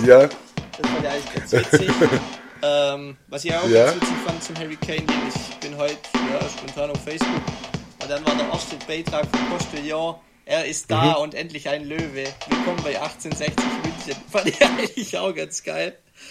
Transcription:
0.04 kick, closed hi-hat
0.20 closed hi-hat, shaker
0.31 closed hi-hat, shaker
0.47 shaker
0.57 kick, closed hi-hat
0.73 closed hi-hat, shaker
0.84 snare, closed hi-hat, shaker
1.00 kick, shaker
1.10 open hi-hat
1.26 closed hi-hat, shaker
1.37 kick, closed hi-hat, shaker
1.53 shaker
1.63 closed hi-hat, shaker
1.80 kick, closed hi-hat, shaker
1.90 snare, closed hi-hat, shaker
2.06 snare, shaker
2.17 kick, open hi-hat
2.33 closed hi-hat, shaker
3.49 kick, closed hi-hat, crash, tambourine, shaker
3.66 shaker
3.76 closed hi-hat, tambourine, shaker
3.92 closed hi-hat, shaker
4.02 snare, closed hi-hat, tambourine, shaker
4.19 shaker
4.29 kick, open hi-hat, tambourine
4.45 closed hi-hat, shaker
4.56 closed hi-hat, shaker
4.72 shaker
4.82 kick, closed hi-hat, tambourine
4.98 kick, closed hi-hat, shaker
5.08 snare, closed hi-hat, tambourine, shaker
5.25 shaker
5.35 kick, open hi-hat, tambourine
5.51 closed hi-hat, shaker
5.62 closed hi-hat, tambourine, shaker
5.78 shaker
5.88 closed hi-hat, tambourine, shaker
6.04 closed hi-hat, shaker
6.14 snare, closed hi-hat, tambourine, shaker
6.31 shaker
6.41 kick, open hi-hat, tambourine
6.57 closed hi-hat, shaker
6.68 closed hi-hat, shaker
6.84 shaker
6.95 kick, closed hi-hat, tambourine
7.10 closed hi-hat, shaker
7.21 snare, closed hi-hat, tambourine, shaker
7.37 kick, shaker
7.47 kick, open hi-hat, tambourine
7.64 closed hi-hat, shaker
7.74 kick, closed hi-hat, tambourine, shaker
7.90 shaker
8.00 closed hi-hat, tambourine, shaker
8.17 closed hi-hat, shaker
8.27 snare, closed hi-hat, tambourine, shaker
8.43 shaker
8.54 kick, open hi-hat, tambourine
8.70 closed hi-hat, shaker
8.80 closed hi-hat, shaker
8.97 shaker
9.07 kick, closed hi-hat, tambourine
9.23 kick, closed hi-hat, shaker
9.33 snare, closed hi-hat, tambourine, shaker
9.49 shaker
9.60 kick, open hi-hat, tambourine
9.76 closed hi-hat, shaker
11.99 kick, closed hi-hat, tambourine, shaker
12.15 shaker
12.25 closed hi-hat, tambourine, shaker
12.41 closed hi-hat, shaker
12.52 snare, closed hi-hat, tambourine, shaker
12.68 shaker
12.78 kick, open hi-hat, tambourine
12.94 closed hi-hat, shaker
13.05 closed hi-hat, shaker
13.21 shaker
13.31 kick, closed hi-hat, tambourine
13.47 kick, closed hi-hat, shaker
13.58 snare, closed hi-hat, tambourine, shaker
13.74 shaker
13.84 kick, open hi-hat, tambourine
14.01 closed hi-hat, shaker
14.11 closed hi-hat, tambourine, shaker
14.27 shaker
14.37 closed hi-hat, tambourine, shaker
14.54 closed hi-hat, shaker
14.64 snare, closed hi-hat, tambourine, shaker
14.80 shaker

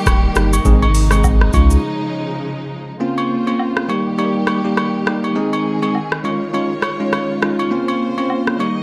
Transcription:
Already playing: D#3 G3 A#3 G4
0.06 D#1, kick, cross-stick, high agogo, shaker
0.35 G1 G3 A#3 D#4 G4, cross-stick, shaker
0.53 high agogo, shaker
0.65 G#1 C3 G#3 C4 D#4 G#4, kick, shaker
0.82 high agogo
0.95 open hi-hat, shaker
1.11 G#3 C4 D#4 G#4, cross-stick, high agogo, shaker
1.24 kick, low woodblock, shaker
1.41 cross-stick
1.53 C#2 C#3 F3 G#3 C#4 D#4 F4, kick, high agogo, shaker
1.70 shaker
3.00 C#3 A#3 C4 C#4 F4 C5
3.18 high agogo
3.47 A#3 C4 C#4 F4, high agogo
3.59 low woodblock
3.77 cross-stick
3.88 D#3 G3 A#3 D#4 G4, high agogo
4.18 G3 A#3 D#4 G4, high agogo
4.47 cross-stick, high agogo
4.64 G3 A#3 D#4 G4
4.77 cross-stick, high agogo
5.06 G3 A#3 D#4 G4, cross-stick
5.24 high agogo
5.35 G#3 C4 D#4 G#4
5.53 high agogo
5.82 G#3 C4 D#4 G#4, high agogo
5.95 low woodblock
6.12 cross-stick
6.24 G#3 C#4 D#4 F4 C#5, high agogo
6.53 G#3 C#4 D#4 F4, high agogo
6.82 cross-stick, high agogo
7.00 G#3 C#4 D#4 F4
7.13 cross-stick, high agogo
7.42 G#3 C#4 D#4 F4, cross-stick
7.59 high agogo
7.71 C#3 A#3 C4 C#4 F4 C5
7.88 high agogo
8.17 A#3 C4 C#4 F4, high agogo
8.30 low woodblock
8.47 cross-stick
8.59 D#3 G3 A#3 D#4 G4 D#5, high agogo

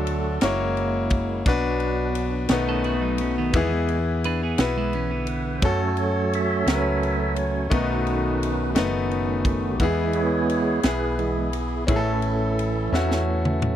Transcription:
Already playing: D2 D3 F#3 A3 D4 F#4 A4
0.07 ride
0.41 F#1 G#3 A#3 C#4 E4 F#4 C#5, snare, ride
0.77 ride
1.10 kick, ride
1.45 B1 B2 F#3 B3 D4 F#4 B4, kick, ride
1.80 ride
2.15 ride
2.48 B1 B2 D#3 A3 B3 C#4 D#4, snare, ride
2.52 F#4 B4
2.69 C#4 A4
2.84 A3 F#4, ride
3.01 F#3 D#4
3.18 C#4, ride
3.38 D#3 B3
3.51 E2 E3 G#3 B3, kick, ride
3.55 E3 E4 G#4
3.88 ride
4.24 D4 B4, ride
4.43 B3 G#4
4.58 B1 B3 E4 F#4 B4, snare, ride
4.77 G#3 E4
4.93 E3 C#4, ride
5.11 D3 B3
5.27 B4, ride
5.58 F#2 C5, ride
5.62 F#3 A3 C#4 F#4 A4 C#5, kick
5.97 ride
6.33 A4 C#5 E5, ride
6.66 C#2 C#4 F#4 A#4, snare, ride
6.75 B4
7.01 E5, ride
7.35 C#5, ride
7.69 B1 B2 D#3 A3 B3 C#4 D#4 F#4 B4, kick, ride
8.07 ride
8.43 ride
8.75 F#1 A3 B3 D#4 F#4 B4, snare, ride
9.11 ride
9.45 D#3 A3 C#4 F#4, kick, ride
9.71 G4
9.79 E2 E3 G#3 B3 E4 G#4, kick, ride
10.13 E4 G#4 C#5, ride
10.49 ride
10.83 B1 B3 E4 G#4 B4, snare, ride
11.18 E3 G#3 B3 E4 G#4, ride
11.53 ride
11.87 A1 A2 E3 A3 C#4 E4 G#4 A4, kick, ride
11.96 A4
12.22 ride
12.59 ride
12.92 E2 C#4 E4 F#4, snare
13.11 snare
13.45 mid tom
13.62 mid tom

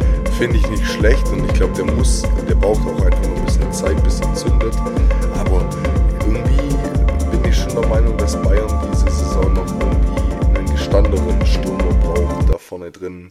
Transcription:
Already playing: A#3 F5 A5 C6
0.01 A#3 F4 A4 C5, kick, shaker
0.14 low bongo, high conga, shaker
0.25 G1 A#3, cross-stick, shaker
0.39 F3 A#3 F4 A4 C5, shaker
0.50 G3, kick, shaker
0.64 cross-stick, low bongo, shaker
0.75 G1, shaker
0.89 G3 A#3 F4 A4 C5, shaker
1.00 G1 G3, kick, low bongo, shaker
1.14 D3, cross-stick, shaker
1.24 A#3 D4 F4 A4 C5, shaker
1.38 D1, high bongo, high conga, low conga, shaker
1.49 G3, kick, cross-stick, low bongo, shaker
1.63 A#3 F4 A4 C5, high bongo, high conga, low conga, shaker
1.74 A#3, high conga, low conga, shaker
1.88 D2 F3, cross-stick, high bongo, low bongo, shaker
1.99 G3 A#3 F4 A4 C5, kick, shaker
2.14 shaker
2.24 G1, kick, cross-stick, shaker
2.37 G3 A#3 F4 A4 C5, low bongo, shaker
2.49 G3, kick, shaker
2.62 D3, cross-stick, shaker
2.73 G1 D4, low bongo, shaker
2.87 A#3 F4 A4 C5, shaker
2.98 G1 G3 D6, kick, shaker
3.12 cross-stick, shaker
3.23 A#3 F4 A4 C5, low bongo, shaker
3.36 D1 F3, high bongo, high conga, low conga, shaker
3.48 G3, kick, cross-stick, shaker
3.61 A#3 F4 A4 C5, high bongo, low bongo, high conga, low conga, shaker
3.72 high conga, shaker
3.86 D2 G3, cross-stick, high bongo, shaker
3.97 A#3 F4 A4 C5, kick, shaker
4.10 D3, low bongo, high conga, shaker
4.22 G1 D4, cross-stick, shaker
4.36 A#3 F4 A4 C5, shaker
4.47 G3, kick, low bongo, shaker
4.61 cross-stick, shaker
4.71 G1 A#3, shaker
4.85 F3 A#3 F4 A4 C5, shaker
4.96 G1 G3, kick, low bongo, shaker
5.11 cross-stick, shaker
5.21 A#3 F4 A4 C5, shaker
5.35 D1 G3, high bongo, low bongo, high conga, low conga, shaker
5.46 G3, kick, cross-stick, shaker
5.59 D3 A#3 F4 A4 C5, high bongo, high conga, low conga, shaker
5.70 D4, high conga, low conga, shaker
5.84 D2, cross-stick, high bongo, low bongo, low conga, shaker
5.95 G3 A#3 F4 A4 C5, kick, shaker
6.10 shaker
6.20 G1 G3, kick, cross-stick, low bongo, shaker
6.34 D3 A#3 F4 A4 C5, shaker
6.45 A#3 D4 F4 A4 C5, kick, shaker
6.59 cross-stick, shaker
6.70 G1, low bongo, high conga, shaker
6.84 C4 D4 F4 A4 D5, shaker
6.95 D2 G3 C5 A5 D6, kick, shaker
7.08 cross-stick, shaker
7.19 C4 F4 A4 D5, low bongo, shaker
7.33 A1 G3, high bongo, high conga, low conga, shaker
7.44 G3, kick, cross-stick, shaker
7.58 D3 C4 F4 A4 D5, high bongo, high conga, low conga, shaker
7.69 D4, low bongo, high conga, shaker
7.83 A1, cross-stick, high bongo, shaker
7.94 G3 C4 F4 A4 D5, kick, shaker
8.07 low bongo, high conga, shaker
8.19 D2 A3, cross-stick, shaker
8.32 F3 C4 F4 A4 D5, shaker
8.43 kick, shaker
8.56 cross-stick, low bongo, shaker
8.68 D2, shaker
8.82 G3 C4 F4 A4 D5, shaker
8.93 D2 G3, kick, low bongo, shaker
9.06 D3, cross-stick, shaker
9.17 C4 D4 F4 A4 D5, shaker
9.31 A1, high bongo, high conga, low conga, shaker
9.42 G3, kick, cross-stick, low bongo, shaker
9.56 C4 F4 A4 D5, high bongo, high conga, low conga, shaker
9.67 A3, high conga, low conga, shaker
9.81 A1 F3, cross-stick, high bongo, low bongo, shaker
9.92 G3 C4 F4 A4 D5, kick, shaker
10.06 shaker
10.17 D2, kick, cross-stick, shaker
10.30 G3 C4 F4 A4 D5, low bongo, shaker
10.42 G3, kick, shaker
10.55 D3, cross-stick, shaker
10.66 D2 D4, low bongo, shaker
10.80 C4 F4 A4 D5, shaker
10.91 D2 G3 C6, kick, shaker
11.05 cross-stick, shaker
11.16 A3 C4 F4 A4 D5, low bongo, shaker
11.29 A1 F3, high bongo, high conga, low conga, shaker
11.40 G3, kick, cross-stick, shaker
11.54 C4 F4 A4 D5, high bongo, low bongo, high conga, low conga, shaker
11.65 high conga, shaker
11.79 A1 G3, cross-stick, high bongo, shaker
11.90 G3 C4 F4 A4 D5, kick, shaker
12.04 D3, low bongo, high conga, shaker
12.15 D2 D4, cross-stick, shaker
12.29 C4 F4 A4 D5, shaker
12.40 G3, kick, low bongo, shaker

